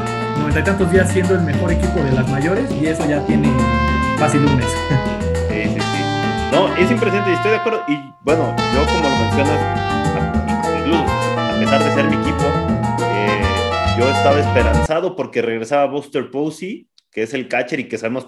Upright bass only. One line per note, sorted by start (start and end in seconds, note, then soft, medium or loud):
0.00 0.45 A#1 medium
0.50 0.77 F2 medium
0.79 0.93 F2 medium
0.94 1.62 G2 loud
1.67 2.09 D2 medium
2.11 2.79 A1 medium
2.85 3.26 E2 medium
3.29 3.97 D2 medium
4.02 4.43 A1 medium
4.46 5.14 E1 loud
5.20 5.47 E2 medium
5.49 5.63 B1 medium
5.64 6.32 A1 loud
6.37 6.78 E2 medium
6.81 7.49 A#1 medium
8.28 8.69 A#1 medium
8.72 9.13 D2 medium
9.16 9.84 G1 loud
9.90 10.31 D2 medium
10.34 11.02 E2 loud
11.07 11.48 A#2 loud
11.50 12.19 A2 loud
12.24 12.65 E2 medium
12.68 13.36 A#1 loud
13.41 13.82 F2 medium
13.85 14.53 G2 loud
14.58 14.86 D2 medium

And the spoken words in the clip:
noventa y tantos días siendo el mejor equipo de las mayores, y eso ya tiene fácil un mes. Sí, sí, sí. No, es impresionante y estoy de acuerdo. Y bueno, yo como lo mencionas, incluso a pesar de ser mi equipo, eh, yo estaba esperanzado porque regresaba Buster Posey, que es el catcher y que sabemos